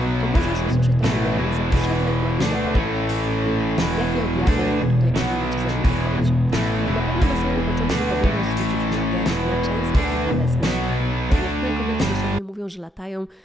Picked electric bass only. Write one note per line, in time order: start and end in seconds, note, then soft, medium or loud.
0.00 0.31 B1 medium
0.35 0.67 E1 medium
0.71 1.02 E1 medium
1.05 1.36 A1 medium
1.39 1.70 E1 medium
1.72 2.37 E1 medium
2.41 2.73 D2 medium
2.75 3.74 A1 medium
3.78 4.43 E1 medium
4.47 4.79 D2 medium
4.81 5.13 E1 medium
5.16 5.80 B1 medium
5.85 6.16 E1 medium
6.19 6.51 E1 medium
6.54 6.85 A1 medium
6.88 7.19 E1 medium
7.22 7.86 E1 medium
7.90 8.22 D2 medium
8.24 9.23 A1 medium
9.26 9.91 E1 medium
9.95 10.27 D2 medium
10.30 10.62 E1 medium
10.63 11.29 B1 medium
11.32 11.97 D2 medium
12.01 12.39 G1 medium